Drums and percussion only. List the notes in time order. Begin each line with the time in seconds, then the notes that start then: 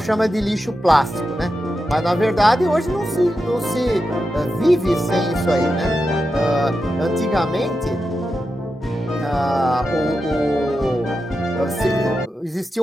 0.40 concert bass drum, snare
0.90 concert bass drum, snare, crash
1.15 snare
1.27 snare
1.39 concert bass drum, snare
1.64 snare
1.76 snare
1.88 concert bass drum
2.13 snare
2.38 concert bass drum, snare
2.75 snare
2.88 concert bass drum, snare, crash
3.12 snare
3.24 snare
3.37 concert bass drum, snare
3.62 snare
3.74 snare
3.86 concert bass drum
4.11 snare
4.36 concert bass drum, snare
4.73 snare
4.85 concert bass drum, snare, crash
5.11 snare
5.23 snare
5.35 concert bass drum, snare
5.60 snare
5.72 snare
5.84 concert bass drum
6.09 snare
6.34 concert bass drum, snare
6.71 snare
6.83 concert bass drum, snare, crash
7.09 snare
7.21 snare
7.33 concert bass drum, snare
7.58 snare
7.70 snare
7.83 concert bass drum, snare
8.33 concert bass drum, snare
8.83 concert bass drum, snare, crash
9.08 snare
9.20 snare
9.33 concert bass drum, snare
9.57 snare
9.69 snare
9.81 concert bass drum
10.06 snare
10.31 concert bass drum, snare
10.68 snare
10.81 concert bass drum, snare, crash
11.06 snare
11.18 snare
11.30 concert bass drum, snare
11.56 snare
11.68 snare
11.80 concert bass drum
12.05 snare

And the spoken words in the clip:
chama de lixo plástico, né? Mas, na verdade, hoje não se, não se uh, vive sem isso aí, né? Uh, antigamente, uh, o, o se, existia